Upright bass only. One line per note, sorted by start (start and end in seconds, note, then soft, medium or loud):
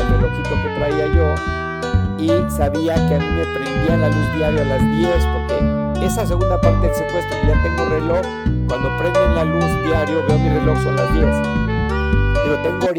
0.09 0.20 G1 medium
0.20 0.54 B1 loud
0.55 0.77 F#2 medium
0.78 1.11 B1 medium
1.13 1.35 E2 loud
1.47 1.91 E2 medium
1.93 2.04 F#2 loud
2.05 2.38 G2 loud
2.39 2.61 D2 medium
2.62 2.95 G2 medium
2.96 3.18 E2 loud
3.30 3.74 E2 medium
3.76 3.87 B1 medium
3.89 4.21 A1 loud
4.23 4.45 E2 medium
4.46 4.79 A1 medium
4.80 5.02 D2 loud
5.14 5.58 D2 medium
5.60 6.04 D2 medium
6.06 6.28 A1 medium
6.28 6.61 G#1 medium
6.63 6.85 G1 loud
6.97 7.41 G1 medium
7.43 7.54 G1 medium
7.55 7.88 D#2 loud
7.88 8.11 A#1 medium
8.11 8.44 D#2 medium
8.46 8.68 B1 loud
8.81 9.24 B1 medium
9.25 9.36 D2 loud
9.36 9.70 E2 loud
9.72 9.93 B1 medium
9.93 10.27 G2 medium
10.29 10.51 C2 loud
10.63 11.07 C2 medium
11.10 11.20 A1 medium
11.21 11.54 D2 loud
11.55 11.77 A1 medium
11.78 12.11 D2 medium
12.13 12.34 G1 loud
12.46 12.86 G1 medium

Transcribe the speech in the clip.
el relojito que traía yo, y sabía que a mí me prendían la luz diario a las 10, porque esa segunda parte del secuestro, que ya tengo reloj, cuando prenden la luz diario, veo mi reloj, son las 10. Digo, tengo hora